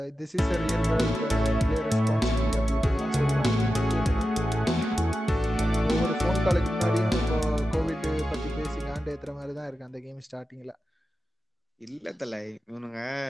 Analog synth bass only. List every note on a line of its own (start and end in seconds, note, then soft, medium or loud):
0.38 0.66 A1 loud
0.69 0.97 A1 loud
1.00 1.14 A1 medium
1.31 1.58 A1 medium
1.61 1.75 A1 loud
1.92 2.19 A2 loud
2.22 2.50 A1 loud
2.53 2.81 A1 medium
2.84 2.97 A1 loud
3.14 3.42 C#2 loud
3.45 3.73 A1 medium
3.75 4.03 A1 medium
4.06 4.20 A1 medium
4.37 4.64 A1 medium
4.67 4.81 E2 medium
4.98 5.12 E2 medium
5.28 5.56 A1 loud
5.59 5.87 A1 loud
5.90 6.03 A1 medium
6.20 6.48 A1 medium
6.51 6.65 A1 medium
6.82 7.09 A2 loud
7.12 7.40 A1 loud
7.43 7.70 A1 medium
7.73 7.87 A1 loud
8.04 8.32 C#2 loud
8.34 8.62 A1 medium
8.65 8.93 A1 medium
8.96 9.23 C#2 medium
9.26 9.54 C#2 loud
9.57 9.85 A1 medium
9.88 10.01 A1 medium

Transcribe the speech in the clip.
this is a real world play responsibly அப்படி இப்படின்லாம் சொல்றானுங்க. இது எப்படி இருக்குன்னா ஒவ்வொரு ஃபோன் காலுக்கு முன்னாடியும் இப்போ கோவிட் பத்தி பேசி காண்டு ஏத்துற மாதிரி தான் இருக்கு அந்த கேம் ஸ்டார்டிங்ல இல்ல தல இவனுங்க